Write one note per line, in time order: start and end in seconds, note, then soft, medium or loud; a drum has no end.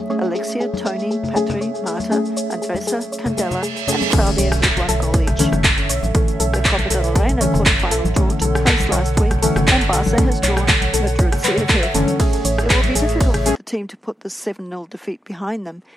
0.00 4.09 A3 medium
0.00 4.09 G#4 medium
0.00 4.09 C#5 medium
0.00 4.09 E5 medium
0.09 1.33 A3 medium
0.09 1.33 C#4 medium
0.09 1.33 G#4 medium
0.09 0.21 C#5 medium
0.09 cabasa soft
0.24 cabasa soft
0.35 0.43 G#4 medium
0.35 cabasa medium
0.49 cabasa soft
0.60 0.65 G#4 loud
0.60 cabasa soft
0.74 high conga medium
0.74 cabasa soft
0.85 0.97 C#5 medium
0.85 cabasa medium
0.99 cabasa soft
1.11 1.18 G#4 medium
1.11 cabasa soft
1.23 low conga medium
1.23 cabasa soft
1.35 2.08 A3 medium
1.35 2.09 C#4 medium
1.35 1.40 G#4 loud
1.35 2.09 G#4 medium
1.35 high conga medium
1.35 cabasa medium
1.50 low conga medium
1.50 cabasa soft
1.61 1.73 C#5 medium
1.61 cabasa soft
1.75 cabasa soft
1.86 1.94 G#4 medium
1.86 cabasa medium
2.00 high conga medium
2.00 cabasa soft
2.11 3.35 A3 medium
2.11 3.35 C#4 medium
2.11 2.16 G#4 medium
2.11 3.35 G#4 medium
2.11 cabasa soft
2.25 cabasa soft
2.37 2.48 C#5 medium
2.37 cabasa medium
2.51 cabasa soft
2.62 2.69 G#4 medium
2.62 cabasa soft
2.75 high conga medium
2.75 cabasa soft
2.87 2.92 G#4 loud
2.87 cabasa medium
3.01 cabasa soft
3.12 3.24 C#5 medium
3.12 reverse cymbal medium
3.12 cabasa soft
3.26 low conga medium
3.26 cabasa soft
3.37 3.45 G#4 medium
3.37 high conga medium
3.37 cabasa medium
3.51 low conga medium
3.51 cabasa soft
3.63 3.67 G#4 loud
3.63 cabasa soft
3.77 cabasa soft
3.87 4.10 A3 medium
3.87 4.10 C#4 medium
3.87 4.10 G#4 medium
3.87 3.99 C#5 medium
3.87 low conga medium
3.87 cabasa medium
4.01 high conga medium
4.01 cabasa soft
4.13 5.36 D3 medium
4.13 12.16 D3 medium
4.13 5.36 E3 medium
4.13 5.36 A3 medium
4.13 5.36 C#4 medium
4.13 4.18 A4 loud
4.13 12.16 A4 medium
4.13 13.55 C#5 medium
4.13 8.12 E5 medium
4.13 kick loud
4.13 closed hi-hat medium
4.13 crash loud
4.13 impact medium
4.13 cabasa soft
4.27 closed hi-hat medium
4.27 cabasa soft
4.38 4.84 B1 loud
4.38 4.50 C#5 medium
4.38 open hi-hat loud
4.38 cabasa medium
4.52 cross-stick medium
4.52 cabasa soft
4.63 4.71 A4 medium
4.63 kick loud
4.63 clap loud
4.63 closed hi-hat medium
4.63 cabasa soft
4.77 closed hi-hat medium
4.77 high conga loud
4.77 cabasa soft
4.89 5.22 B1 medium
4.89 4.93 A4 loud
4.89 open hi-hat loud
4.89 cabasa medium
5.02 closed hi-hat soft
5.02 cabasa soft
5.14 5.25 C#5 medium
5.14 kick loud
5.14 closed hi-hat medium
5.14 cabasa soft
5.27 5.46 B1 medium
5.27 cross-stick medium
5.27 closed hi-hat medium
5.27 low conga medium
5.27 cabasa soft
5.39 6.12 D3 medium
5.39 6.12 E3 medium
5.39 6.12 A3 medium
5.39 6.12 C#4 medium
5.39 5.47 A4 medium
5.39 open hi-hat loud
5.39 high conga medium
5.39 cabasa medium
5.52 5.91 F#1 medium
5.52 cross-stick medium
5.52 low conga medium
5.52 cabasa soft
5.64 5.69 A4 loud
5.64 kick loud
5.64 clap loud
5.64 closed hi-hat medium
5.64 cabasa soft
5.78 closed hi-hat medium
5.78 cabasa soft
5.89 6.00 B1 medium
5.89 6.01 C#5 medium
5.89 open hi-hat loud
5.89 cabasa medium
6.03 6.12 A1 medium
6.03 high conga loud
6.03 cabasa soft
6.14 7.38 D3 medium
6.14 7.38 E3 medium
6.14 7.38 A3 medium
6.14 7.38 C#4 medium
6.14 6.22 A4 medium
6.14 kick loud
6.14 closed hi-hat medium
6.14 cabasa soft
6.28 closed hi-hat medium
6.28 cabasa soft
6.40 6.86 B1 loud
6.40 6.45 A4 loud
6.40 open hi-hat loud
6.40 cabasa medium
6.54 cross-stick medium
6.54 cabasa soft
6.65 6.77 C#5 medium
6.65 kick loud
6.65 clap loud
6.65 closed hi-hat medium
6.65 cabasa soft
6.79 closed hi-hat medium
6.79 high conga loud
6.79 cabasa soft
6.90 7.24 B1 loud
6.90 6.98 A4 medium
6.90 open hi-hat loud
6.90 cabasa medium
7.04 closed hi-hat soft
7.04 cabasa soft
7.16 7.20 A4 loud
7.16 kick loud
7.16 closed hi-hat medium
7.16 cabasa soft
7.29 7.48 B1 medium
7.29 closed hi-hat medium
7.29 low conga medium
7.29 cabasa soft
7.40 8.13 D3 medium
7.40 8.14 E3 medium
7.40 8.14 A3 medium
7.40 8.14 C#4 loud
7.40 7.52 C#5 medium
7.40 open hi-hat loud
7.40 high conga medium
7.40 cabasa medium
7.54 7.93 F#1 medium
7.54 low conga medium
7.54 cabasa soft
7.66 7.74 A4 medium
7.66 kick loud
7.66 clap loud
7.66 closed hi-hat medium
7.66 cabasa soft
7.80 closed hi-hat medium
7.80 cabasa soft
7.91 8.02 B1 medium
7.91 7.96 A4 loud
7.91 open hi-hat loud
7.91 cabasa medium
8.05 8.14 A1 medium
8.05 high conga loud
8.05 cabasa soft
8.16 9.39 D3 medium
8.16 9.40 E3 medium
8.16 9.40 A3 medium
8.16 9.40 C#4 medium
8.16 8.28 C#5 medium
8.16 12.16 F#5 medium
8.16 kick loud
8.16 closed hi-hat medium
8.16 cabasa soft
8.30 closed hi-hat soft
8.30 cabasa soft
8.42 8.88 B1 loud
8.42 8.49 A4 medium
8.42 open hi-hat loud
8.42 cabasa medium
8.55 cross-stick medium
8.55 cabasa soft
8.67 8.71 A4 loud
8.67 kick loud
8.67 clap loud
8.67 closed hi-hat medium
8.67 cabasa soft
8.80 closed hi-hat medium
8.80 high conga loud
8.80 cabasa soft
8.92 9.26 B1 medium
8.92 9.04 C#5 medium
8.92 open hi-hat loud
8.92 cabasa medium
9.06 closed hi-hat soft
9.06 cabasa soft
9.17 9.25 A4 medium
9.17 kick loud
9.17 closed hi-hat medium
9.17 cabasa soft
9.30 9.50 B1 medium
9.30 cross-stick medium
9.30 closed hi-hat medium
9.30 low conga medium
9.30 cabasa soft
9.42 10.15 D3 medium
9.42 10.15 E3 medium
9.42 10.15 A3 medium
9.42 10.16 C#4 loud
9.42 9.47 A4 loud
9.42 open hi-hat loud
9.42 high conga medium
9.42 cabasa medium
9.56 9.94 F#1 medium
9.56 cross-stick medium
9.56 low conga loud
9.56 cabasa soft
9.68 9.79 C#5 medium
9.68 kick loud
9.68 clap loud
9.68 closed hi-hat medium
9.68 cabasa soft
9.81 closed hi-hat medium
9.81 cabasa soft
9.93 10.03 B1 loud
9.93 10.01 A4 medium
9.93 open hi-hat loud
9.93 cabasa medium
10.06 10.15 A1 medium
10.06 high conga loud
10.06 cabasa soft
10.18 11.41 D3 medium
10.18 11.41 E3 medium
10.18 11.41 A3 medium
10.18 11.42 C#4 medium
10.18 10.23 A4 loud
10.18 kick loud
10.18 closed hi-hat medium
10.18 cabasa soft
10.32 closed hi-hat soft
10.32 cabasa soft
10.43 10.89 B1 loud
10.43 10.55 C#5 medium
10.43 clap medium
10.43 open hi-hat loud
10.43 cabasa medium
10.57 cross-stick medium
10.57 cabasa soft
10.68 10.76 A4 medium
10.68 kick loud
10.68 clap loud
10.68 closed hi-hat medium
10.68 cabasa soft
10.82 closed hi-hat medium
10.82 high conga medium
10.82 cabasa soft
10.94 11.27 B1 medium
10.94 10.98 A4 loud
10.94 open hi-hat loud
10.94 cabasa medium
11.07 closed hi-hat soft
11.07 cabasa soft
11.19 11.31 C#5 medium
11.19 kick loud
11.19 closed hi-hat medium
11.19 cabasa soft
11.32 cross-stick medium
11.32 closed hi-hat medium
11.32 low conga medium
11.32 cabasa soft
11.44 11.56 B4 medium
11.44 clap medium
11.44 open hi-hat loud
11.44 high conga medium
11.44 cabasa medium
11.58 closed hi-hat soft
11.58 low conga medium
11.58 cabasa soft
11.69 11.77 A4 loud
11.69 kick loud
11.69 clap loud
11.69 closed hi-hat medium
11.69 cabasa soft
11.83 11.90 E5 medium
11.83 closed hi-hat medium
11.83 cabasa soft
11.94 12.05 F#1 loud
11.94 12.17 D3 medium
11.94 12.17 E3 medium
11.94 12.17 A3 medium
11.94 12.17 C#4 loud
11.94 12.02 A4 medium
11.94 open hi-hat loud
11.94 cabasa medium
12.07 closed hi-hat soft
12.07 high conga loud
12.07 cabasa soft
12.20 13.43 A3 medium
12.20 13.55 A3 medium
12.20 13.43 C#4 medium
12.20 13.55 G#4 medium
12.20 12.24 G#4 loud
12.20 13.43 G#4 medium
12.20 13.55 E5 medium
12.20 kick loud
12.20 closed hi-hat medium
12.20 ride medium
12.20 cabasa soft
12.33 closed hi-hat medium
12.33 cabasa soft
12.45 12.91 A1 loud
12.45 12.57 C#5 medium
12.45 open hi-hat loud
12.45 cabasa medium
12.58 cross-stick medium
12.58 cabasa soft
12.70 12.78 G#4 medium
12.70 kick loud
12.70 clap loud
12.70 closed hi-hat medium
12.70 ride medium
12.70 cabasa soft
12.84 closed hi-hat medium
12.84 high conga loud
12.84 cabasa soft
12.95 13.29 A1 medium
12.95 13.00 G#4 loud
12.95 open hi-hat loud
12.95 cabasa medium
13.09 closed hi-hat soft
13.09 cabasa soft
13.21 13.32 C#5 medium
13.21 kick loud
13.21 closed hi-hat medium
13.21 ride medium
13.21 cabasa soft
13.34 13.53 A1 medium
13.34 cross-stick medium
13.34 closed hi-hat medium
13.34 low conga medium
13.34 cabasa soft
13.45 13.55 A3 medium
13.45 13.55 C#4 medium
13.45 13.54 G#4 medium
13.45 13.55 G#4 loud
13.45 open hi-hat loud
13.45 high conga medium
13.45 cabasa medium